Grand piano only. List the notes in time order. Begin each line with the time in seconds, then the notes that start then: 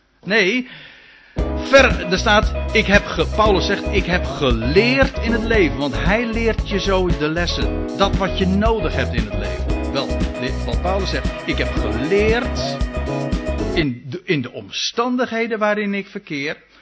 1.36 B3 D#4 E4 G#4
3.45 B3 D#4 E4 G#4
5.26 G#3 C#4 E4 G#4
5.32 A3
7.60 B3 D#4 F#4 G#4
9.66 B3 D#4 E4 G#4
11.75 B3 D#4 E4 F#4
11.84 G#4
13.06 B3 D#4 E4 G#4
13.58 A3 C#4 E4 G#4